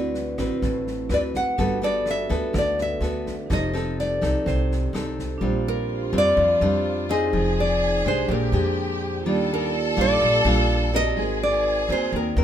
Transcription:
Already playing: upright bass D2, nylon-string guitar D3 C4 F#4 B4 D5, vibraphone C4 E4 F#4 B4
0.14 snare
0.38 upright bass A1, nylon-string guitar C4 F#4 B4, kick, cross-stick, snare
0.62 upright bass A1, nylon-string guitar A2, kick, snare
0.87 snare
1.09 upright bass D2, nylon-string guitar C4 F#4 B4, cross-stick, snare
1.14 nylon-string guitar D5
1.34 nylon-string guitar F#5, kick, snare
1.56 upright bass G1, nylon-string guitar G3 B3 F#4 A4, vibraphone D4 F#4 A4, kick, snare
1.63 vibraphone B4
1.82 nylon-string guitar B3 F#4 A4 D5, snare
2.06 cross-stick, snare
2.11 nylon-string guitar E5
2.29 upright bass D2, nylon-string guitar B3 F#4 A4, kick, snare
2.53 upright bass D2, nylon-string guitar D3, kick, cross-stick, snare
2.58 nylon-string guitar D5
2.78 snare
2.82 nylon-string guitar E5
3.00 upright bass D2, nylon-string guitar B3 F#4 A4, vibraphone D4 F#4 A4 B4, snare
3.26 kick, snare
3.46 upright bass F1, nylon-string guitar F3 C4, vibraphone D#4 G4
3.50 nylon-string guitar D#4 A4 D#5, vibraphone A4 C5, kick, cross-stick, snare
3.73 nylon-string guitar C4 D#4 A4, snare
3.99 nylon-string guitar D5, snare
4.21 upright bass C2, nylon-string guitar C4 D#4 A4, kick, cross-stick, snare
4.46 upright bass C2, nylon-string guitar C3 C5, kick, snare
4.72 snare
4.93 upright bass C2, nylon-string guitar C4 D#4 A4, cross-stick, snare
5.18 kick, snare
5.38 upright bass A#1, nylon-string guitar A#2 G3 C4, vibraphone D4 F4 G4, violin section F4
5.42 nylon-string guitar D4, vibraphone C5
5.68 nylon-string guitar A#4
6.13 upright bass F2, nylon-string guitar G3 C4 D4
6.18 nylon-string guitar D5
6.37 upright bass F2, nylon-string guitar F3
6.61 upright bass F2, nylon-string guitar G3 C4 D4
6.84 vibraphone F4 C5
7.09 nylon-string guitar C4 D#4 G#4 D#5
7.30 upright bass F1, nylon-string guitar F3, vibraphone D#4 G#4
7.35 violin section G#4, vibraphone C5
7.60 nylon-string guitar D5
8.05 upright bass C2, nylon-string guitar G#3 D4 G4 C5
8.26 upright bass A#1, nylon-string guitar A#2, vibraphone D4 G4
8.30 violin section G4, nylon-string guitar A#4, vibraphone C5
8.52 upright bass F2, nylon-string guitar G#3 D4 G4
9.21 upright bass D#2, vibraphone A#3 F4 G4
9.26 nylon-string guitar D#3 G3 D4 F4, violin section A4, vibraphone D5
9.54 nylon-string guitar A#4
9.96 upright bass A#1, nylon-string guitar G3 D4 F4
10.01 nylon-string guitar D5
10.22 upright bass A#1, nylon-string guitar A#2
10.43 upright bass A#1, nylon-string guitar G3 D4 F4, vibraphone A#3 F4 G4 D5
10.94 nylon-string guitar C4 F#4 A#4 D#5
11.16 upright bass G#1, nylon-string guitar G#3, vibraphone D#4 F#4 A#4, violin section G#4
11.22 vibraphone C5
11.43 nylon-string guitar D5
11.89 upright bass D#2, nylon-string guitar C4 F#4 A#4 C5
12.12 upright bass D#2, nylon-string guitar D#3 A#4
12.37 upright bass D#2, nylon-string guitar C4 F#4 A#4

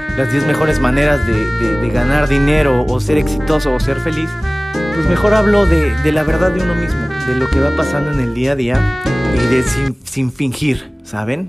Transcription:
0.00 muted trumpet D#4
0.08 upright bass A#1, open hi-hat
0.40 grand piano F3 A#3 D#4 G#4 C5, closed hi-hat
0.59 open hi-hat
0.69 upright bass F1, open hi-hat
0.91 muted trumpet F4
1.01 closed hi-hat
1.11 upright bass D#2
1.21 upright bass F2, open hi-hat
1.31 upright bass A#1, open hi-hat
1.35 muted trumpet A#4
1.63 grand piano F3 A#3 D#4 G#4 C5, closed hi-hat
1.94 upright bass F1, muted trumpet G#4, open hi-hat
2.26 muted trumpet G4, closed hi-hat
2.49 muted trumpet F4
2.56 upright bass A#1, open hi-hat
2.87 upright bass G#1, closed hi-hat
3.08 grand piano D#3 G#3 D4 G4 A#4
3.18 upright bass F1, open hi-hat
3.39 muted trumpet C4
3.49 muted trumpet D4, closed hi-hat
3.81 upright bass A#1, muted trumpet F4, open hi-hat
4.12 closed hi-hat
4.31 open hi-hat
4.42 upright bass D2, muted trumpet G4, open hi-hat
4.73 grand piano F3 A#3 D#4 G#4 C5, muted trumpet G#4, closed hi-hat
4.92 muted trumpet A#4, open hi-hat
5.04 upright bass A#1, grand piano G3 C4 F4 A#4 D5, open hi-hat
5.15 snare
5.25 snare
5.35 closed hi-hat
5.66 upright bass D2, open hi-hat
5.85 muted trumpet C4
5.97 closed hi-hat
6.15 muted trumpet D4, muted upright bass stroke, open hi-hat
6.27 upright bass A#1, grand piano D#3 F3 A#3 G#4 C5, muted trumpet D4, open hi-hat
6.47 kick
6.59 upright bass A1, muted trumpet D#4, closed hi-hat
6.89 upright bass D2, muted trumpet F4, open hi-hat
7.09 muted trumpet G4
7.20 closed hi-hat
7.39 muted trumpet A#4, open hi-hat
7.51 upright bass D#2, grand piano G3 C#4 D#4 F4 A#4, open hi-hat
7.82 grand piano G3 C#4 D#4 F4 C5, closed hi-hat
8.01 muted upright bass stroke
8.12 upright bass A#1, open hi-hat
8.44 closed hi-hat
8.62 muted upright bass stroke
8.74 upright bass G#1, muted trumpet F#4, ride
8.93 muted upright bass stroke
9.05 upright bass C2, grand piano F#3 B3 E4 A4 C#5, muted trumpet G#4, hi-hat pedal, ride
9.24 grand piano F3 A#3 D#4 G#4 C5, ride
9.35 upright bass D#2, muted trumpet A#4, ride
9.66 upright bass A#1, muted trumpet G#4, hi-hat pedal, ride

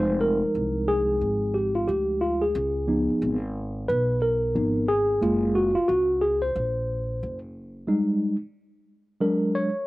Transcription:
Already playing: upright bass F1, tine electric piano F3 G#3 D#4 C5
0.21 tine electric piano A#4
0.42 muted upright bass stroke
0.55 upright bass C2
0.88 tine electric piano G#4
1.21 upright bass G#1
1.54 tine electric piano G4
1.75 tine electric piano F4
1.88 upright bass D2, tine electric piano G4
2.21 tine electric piano F4
2.41 tine electric piano G#4
2.55 upright bass C#2
2.87 tine electric piano F3 B3 D#4
3.09 muted upright bass stroke
3.22 upright bass G#1
3.88 upright bass B1, tine electric piano B4
4.22 tine electric piano A#4
4.55 upright bass G#1, tine electric piano F3 B3 D#4
4.88 tine electric piano G#4
5.21 upright bass F#1, tine electric piano G#3 A#3 F4
5.55 tine electric piano F#4
5.75 tine electric piano F4, muted upright bass stroke
5.88 upright bass C#2, tine electric piano F#4
6.21 tine electric piano G#4
6.42 tine electric piano C5
6.56 upright bass A#1
7.23 upright bass F#1
7.87 tine electric piano G3 G#3 D#4
9.20 tine electric piano F#3 G#3 D4 A#4
9.55 tine electric piano C#5

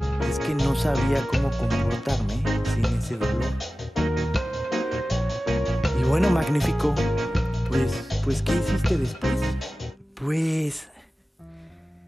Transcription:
Already playing: fingered electric bass C#2, flugelhorn G#4
0.03 tonewheel organ A#2, closed hi-hat
0.20 clean electric guitar F3 A#3 C#4, tonewheel organ F3 A#3 C#4, upright piano A#3 C#4 F4 A#4, flugelhorn G#4, closed hi-hat
0.40 tonewheel organ A#2, clean electric guitar F3 A#3 C#4, closed hi-hat
0.59 fingered electric bass A#1, flugelhorn A#4, closed hi-hat
0.77 tonewheel organ A#2, upright piano F4 A#4, closed hi-hat
0.95 fingered electric bass G#1, tonewheel organ F3 A#3 C#4, clean electric guitar F3 A#3 C#4, upright piano A#3 C#4 F4 A#4, closed hi-hat
1.15 tonewheel organ A#2, clean electric guitar F3 A#3 C#4, closed hi-hat
1.33 fingered electric bass A#1, flugelhorn C#5, kick, cross-stick, closed hi-hat
1.52 tonewheel organ A#2, closed hi-hat
1.70 fingered electric bass F#1, clean electric guitar F3 A#3 C#4, tonewheel organ F3 A#3 C#4, upright piano A#3 C#4 F4 A#4, closed hi-hat
1.90 tonewheel organ A#2, clean electric guitar F3 A#3 C#4, closed hi-hat
2.09 fingered electric bass G#1, closed hi-hat
2.29 tonewheel organ G#2 D#3, closed hi-hat
2.45 clean electric guitar G#3 C4 D#4, tonewheel organ G#3 C4 D#4, upright piano C4 D#4 G#4 C5, closed hi-hat
2.65 fingered electric bass G#1, clean electric guitar G#3 C4 D#4, closed hi-hat
2.83 fingered electric bass A#1, kick, cross-stick, closed hi-hat
3.03 tonewheel organ G#2 D#3, closed hi-hat
3.20 fingered electric bass C2, clean electric guitar G#3 C4 D#4, tonewheel organ G#3 C4 D#4, upright piano C4 D#4 G#4 C5, closed hi-hat
3.41 tonewheel organ G#2 D#3, clean electric guitar G#3 C4 D#4, closed hi-hat
3.60 closed hi-hat
3.78 tonewheel organ D#2 A#2, upright piano F#4 A#4, closed hi-hat
3.96 fingered electric bass D#2, clean electric guitar F#3 A#3 D#4, tonewheel organ F#3 A#3 D#4, upright piano A#3 D#4 F#4 A#4, flugelhorn A#4, closed hi-hat
4.16 tonewheel organ D#2 A#2, clean electric guitar F#3 A#3 D#4, closed hi-hat
4.34 flugelhorn C5, kick, cross-stick, closed hi-hat
4.53 tonewheel organ D#2 A#2, closed hi-hat
4.71 tonewheel organ F#3 A#3 D#4, clean electric guitar F#3 A#3 D#4, upright piano A#3 D#4 F#4 A#4, closed hi-hat
4.91 tonewheel organ D#2 A#2, clean electric guitar F#3 A#3 D#4, closed hi-hat
5.10 fingered electric bass A#1, flugelhorn C#5, closed hi-hat
5.29 tonewheel organ A#2, closed hi-hat
5.46 fingered electric bass C2, tonewheel organ F3 A#3 C#4, clean electric guitar F3 A#3 C#4, upright piano A#3 C#4 F4 A#4, closed hi-hat
5.65 fingered electric bass A#1, clean electric guitar F3 A#3 C#4, closed hi-hat
5.84 fingered electric bass C#2, flugelhorn A#4, kick, cross-stick, closed hi-hat
6.03 tonewheel organ A#2, closed hi-hat
6.21 clean electric guitar F3 A#3 C#4, tonewheel organ F3 A#3 C#4, upright piano A#3 C#4 F4 A#4, closed hi-hat
6.42 tonewheel organ A#2, clean electric guitar F3 A#3 C#4, closed hi-hat
6.60 fingered electric bass A#1, flugelhorn G#4, closed hi-hat
6.79 tonewheel organ A#2, upright piano F4 A#4, closed hi-hat
6.96 fingered electric bass G#1, clean electric guitar F3 A#3 C#4, tonewheel organ F3 A#3 C#4, upright piano A#3 C#4 F4 A#4, flugelhorn A#4, closed hi-hat
7.17 tonewheel organ A#2, clean electric guitar F3 A#3 C#4, closed hi-hat
7.35 fingered electric bass A#1, kick, cross-stick, closed hi-hat
7.54 tonewheel organ A#2, closed hi-hat
7.72 fingered electric bass F#1, clean electric guitar F3 A#3 C#4, tonewheel organ F3 A#3 C#4, upright piano A#3 C#4 F4 A#4, closed hi-hat
7.92 tonewheel organ A#2, clean electric guitar F3 A#3 C#4, closed hi-hat
8.10 fingered electric bass G#1, closed hi-hat
8.30 tonewheel organ G#2 D#3, closed hi-hat
8.47 tonewheel organ G#3 C4 D#4, clean electric guitar G#3 C4 D#4, upright piano C4 D#4 G#4 C5, closed hi-hat
8.66 fingered electric bass G#1, clean electric guitar G#3 C4 D#4, closed hi-hat
8.84 fingered electric bass A#1, kick, cross-stick, closed hi-hat
9.04 tonewheel organ G#2 D#3, closed hi-hat
9.23 fingered electric bass C2, clean electric guitar G#3 C4 D#4, tonewheel organ G#3 C4 D#4, upright piano C4 D#4 G#4 C5, closed hi-hat
9.42 tonewheel organ G#2 D#3, clean electric guitar G#3 C4 D#4, closed hi-hat
9.61 closed hi-hat
9.80 tonewheel organ D#2 A#2, upright piano F#4 A#4, closed hi-hat

